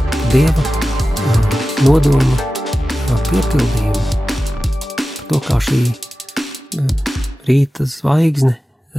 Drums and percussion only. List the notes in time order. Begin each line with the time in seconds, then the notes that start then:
0.13 snare, closed hi-hat
0.30 closed hi-hat, open hi-hat
0.39 closed hi-hat
0.48 kick, closed hi-hat
0.56 snare, closed hi-hat
0.65 cross-stick, closed hi-hat
0.74 closed hi-hat
0.82 snare, closed hi-hat
0.99 kick, closed hi-hat, open hi-hat
1.16 closed hi-hat, open hi-hat
1.34 kick, closed hi-hat
1.43 closed hi-hat
1.52 snare, closed hi-hat
1.60 snare, closed hi-hat
1.69 open hi-hat
1.78 snare
1.86 kick, closed hi-hat
1.95 closed hi-hat
2.03 closed hi-hat
2.12 closed hi-hat
2.21 snare, closed hi-hat
2.29 snare
2.38 closed hi-hat
2.55 closed hi-hat
2.65 snare
2.73 kick, closed hi-hat
2.90 snare, closed hi-hat
3.08 closed hi-hat
3.17 closed hi-hat
3.25 closed hi-hat
3.34 snare, closed hi-hat
3.42 closed hi-hat
3.51 closed hi-hat
3.60 snare, closed hi-hat
3.77 closed hi-hat
3.94 closed hi-hat, open hi-hat
4.12 kick, closed hi-hat
4.29 snare, closed hi-hat
4.38 kick, closed hi-hat
4.46 closed hi-hat
4.64 kick, closed hi-hat
4.73 closed hi-hat
4.81 closed hi-hat
4.90 closed hi-hat
4.98 snare, closed hi-hat
5.07 snare
5.16 closed hi-hat
5.33 closed hi-hat
5.42 snare
5.51 kick, closed hi-hat
5.68 snare, closed hi-hat
5.85 closed hi-hat
5.94 closed hi-hat
6.03 closed hi-hat
6.11 closed hi-hat
6.20 closed hi-hat
6.29 closed hi-hat
6.37 snare, closed hi-hat
6.55 closed hi-hat
6.72 closed hi-hat
6.89 kick, closed hi-hat
6.98 closed hi-hat
7.07 snare, closed hi-hat
7.15 kick, snare
7.24 closed hi-hat